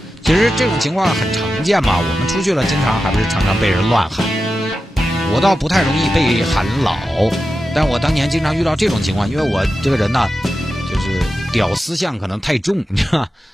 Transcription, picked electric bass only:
0.28 0.76 A1 loud
0.79 muted picked electric bass stroke soft
1.05 1.54 A2 loud
1.57 muted picked electric bass stroke soft
1.84 2.33 E2 medium
2.62 3.11 G1 loud
3.14 3.39 E2 loud
3.41 3.89 A1 loud
4.18 4.67 A2 medium
4.72 muted picked electric bass stroke soft
4.97 5.45 E2 medium
5.74 6.23 G1 medium
6.26 6.51 E2 medium
6.53 6.99 E1 loud
7.05 7.28 E1 medium
7.30 7.76 E1 medium
7.82 8.06 E1 medium
8.09 8.55 E1 medium
8.60 8.84 E1 medium
8.87 9.33 E1 medium
9.39 9.62 D2 medium
9.64 10.11 E1 medium
10.17 10.40 E1 medium
10.42 10.88 E1 medium
10.95 11.18 E1 medium
11.21 11.67 E1 medium
11.72 11.79 E1 medium

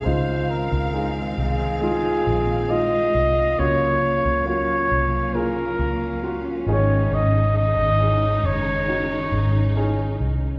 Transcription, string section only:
0.00 6.63 F5 medium
0.06 3.55 D#3 medium
0.06 3.55 G#3 medium
0.06 3.55 C4 medium
3.58 6.64 F#3 medium
3.58 6.64 A#3 medium
3.58 10.58 C#4 medium
6.68 10.58 D#3 medium
6.68 10.58 G#3 medium
6.68 10.58 D#4 medium

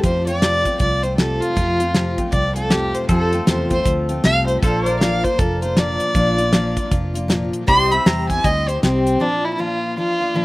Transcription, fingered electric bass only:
0.04 0.63 F2 medium
0.80 1.39 C2 medium
1.57 2.16 F2 medium
2.32 2.92 C2 medium
3.09 3.39 F2 medium
3.48 3.80 E2 medium
3.86 4.18 D2 medium
4.24 4.57 C2 medium
4.63 5.22 A#1 medium
5.39 5.98 F1 medium
6.15 6.74 A#1 medium
6.92 7.51 F1 medium
7.68 7.98 C2 medium
8.06 8.39 E2 medium
8.44 8.77 D2 medium
8.83 9.15 C2 medium

